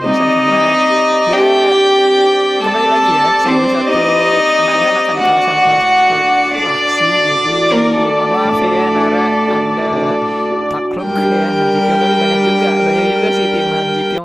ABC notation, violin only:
X:1
M:6/8
L:1/16
Q:3/8=44
K:Gm
V:1 name="Violin"
e6 g6 | a4 c2 e6 | ^f6 d4- d B | A8- A2 z2 |
g12 |]